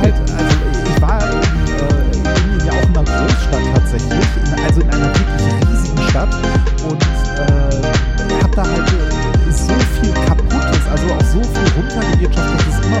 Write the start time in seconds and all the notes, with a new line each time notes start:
0.04 D#1 A#2 D#3 G3 A#3 D#4 G4 D#5 G5 G6, kick, closed hi-hat
0.27 open hi-hat
0.39 D#1 A#3 D#4 G4 D#5 G5 G6, closed hi-hat
0.50 kick, clap, closed hi-hat
0.74 open hi-hat
0.85 D#1 A#3 D#4 G4 D#5 A#5 A#6, closed hi-hat
0.97 kick, closed hi-hat
1.09 cross-stick, closed hi-hat
1.20 D#1 A#3 D#4 G4 D#5 F5 F6, open hi-hat
1.32 closed hi-hat
1.43 kick, clap, closed hi-hat
1.55 D#2 A#3 D#4 G4 D#5 G5 G6
1.67 D#1 A#3 D#4 G4 D#5 A#5 A#6, open hi-hat
1.78 closed hi-hat
1.90 C2 C3 C4 D#4 G4 D#5 G5 G6, kick, closed hi-hat
2.13 open hi-hat
2.25 C2 C4 D#4 G4 D#5 G5 G6, closed hi-hat
2.36 kick, clap, closed hi-hat
2.60 open hi-hat
2.71 C2 C4 D#4 G4 D#5 A#5 A#6, closed hi-hat
2.83 kick, closed hi-hat
2.95 cross-stick, closed hi-hat
3.06 C2 C4 D#4 G4 D#5 F5 F6, open hi-hat
3.18 closed hi-hat
3.29 kick, clap, closed hi-hat
3.41 C2 C4 D#4 G4 D#5 G5 G6
3.53 C2 C4 D#4 G4 D#5 A#5 A#6, open hi-hat
3.64 closed hi-hat
3.76 G1 A#2 D3 A#3 D4 G4 D5 G5 G6, kick, closed hi-hat
3.99 open hi-hat
4.11 G1 A#3 D4 G4 D5 G5 G6, closed hi-hat
4.22 kick, clap, closed hi-hat
4.46 open hi-hat
4.57 G1 A#3 D4 G4 D5 A#5 A#6, closed hi-hat
4.69 kick, closed hi-hat
4.81 cross-stick, closed hi-hat
4.92 G1 A#3 D4 G4 D5 F5 F6, open hi-hat
5.04 closed hi-hat
5.15 kick, clap, closed hi-hat
5.27 G1 A#3 D4 G4 D5 G5 G6
5.39 G2 A#3 D4 G4 D5 A#5 A#6, open hi-hat
5.50 closed hi-hat
5.62 F1 C3 F3 G#3 C4 F4 G#4 C5 F5 F6, kick, closed hi-hat
5.85 open hi-hat
5.97 F1 G#3 C4 F4 C5 F5 F6, closed hi-hat
6.08 kick, clap, closed hi-hat
6.20 closed hi-hat
6.32 open hi-hat
6.43 F1 G#3 C4 F4 C5 G5 G6, cross-stick, closed hi-hat
6.55 kick, closed hi-hat
6.66 cross-stick, clap, closed hi-hat
6.78 open hi-hat
6.90 closed hi-hat
7.01 F1 G#3 C4 F4 C5 G5 G6, kick, clap, closed hi-hat
7.25 open hi-hat
7.37 closed hi-hat
7.48 D#1 A#2 D#3 G3 A#3 D#4 G4 D#5 G5 G6, kick, closed hi-hat
7.71 open hi-hat
7.83 D#1 A#3 D#4 G4 D#5 G5 G6, closed hi-hat
7.94 kick, clap, closed hi-hat
8.18 open hi-hat
8.29 D#1 A#3 D#4 G4 D#5 A#5 A#6, closed hi-hat
8.41 kick, closed hi-hat
8.53 cross-stick, closed hi-hat
8.64 D#1 A#3 D#4 G4 D#5 F5 F6, open hi-hat
8.76 closed hi-hat
8.87 kick, clap, closed hi-hat
8.99 D#1 A#3 D#4 G4 D#5 G5 G6
9.11 D#1 A#3 D#4 G4 D#5 A#5 A#6, open hi-hat
9.22 closed hi-hat
9.34 C2 C3 C4 D#4 G4 D#5 G5 G6, kick, closed hi-hat
9.57 open hi-hat
9.69 C2 C4 D#4 G4 D#5 G5 G6, closed hi-hat
9.80 kick, clap, closed hi-hat
10.04 open hi-hat
10.15 C2 C4 D#4 G4 D#5 A#5 A#6, closed hi-hat
10.27 kick, closed hi-hat
10.39 cross-stick, closed hi-hat
10.50 C2 C4 D#4 G4 D#5 F5 F6, open hi-hat
10.62 closed hi-hat
10.73 kick, clap, closed hi-hat
10.85 C2 C4 D#4 G4 D#5 G5 G6
10.97 C2 C4 D#4 G4 D#5 A#5 A#6, open hi-hat
11.09 closed hi-hat
11.20 G1 A#2 D3 A#3 D4 G4 D5 G5 G6, kick, closed hi-hat
11.43 open hi-hat
11.55 G1 A#3 D4 G4 D5 G5 G6, closed hi-hat
11.66 kick, clap, closed hi-hat
11.90 open hi-hat
12.02 G1 A#3 D4 G4 D5 A#5 A#6, closed hi-hat
12.13 kick, closed hi-hat
12.25 cross-stick, closed hi-hat
12.36 G1 A#3 D4 G4 D5 F5 F6, open hi-hat
12.48 closed hi-hat
12.59 kick, clap, closed hi-hat
12.71 G2 A#3 D4 G4 D5 G5 G6
12.83 G2 A#3 D4 G4 D5 A#5 A#6, open hi-hat
12.94 closed hi-hat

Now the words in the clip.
halt, also ich war in, äh, in Indien ja auch in einer Großstadt tatsächlich, in, also in einer wirklich riesigen Stadt und ähm, habe da halt äh, so viel Kaputtes, also auch so viel runtergewirtschaftetes immer